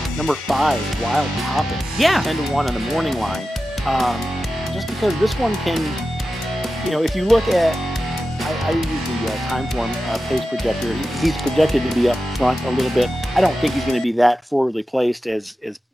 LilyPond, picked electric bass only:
\new Staff \with { instrumentName = "Picked electric bass" } { \clef bass \time 4/4 \key e \minor \tempo 4 = 137 e,,8 r8 g,,4 g,,4 c,4 | e,,4 c,8 e,,8 b,,4 e,,8 r8 | r8 fis,,4. e,,8 e,,8 fis,,4 | e,,4 c,8 e,,8 b,,4 r4 |
r8 fis,,4. e,,8 e,,8 fis,,4 | e,,4 c,8 e,,8 b,,4 e,,8 r8 | g,,4 e,,8 fis,,4 e,,8 g,,4 | e,,4 c,8 e,,8 b,,4 e,,8 r8 | }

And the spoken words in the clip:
number five, Wild Poppet. Yeah, ten to one on the morning line, um, just because this one can, you know, if you look at I, I use the uh, Timeform uh, pace projector. He, he's projected to be up front a little bit. I don't think he's going to be that forwardly placed as as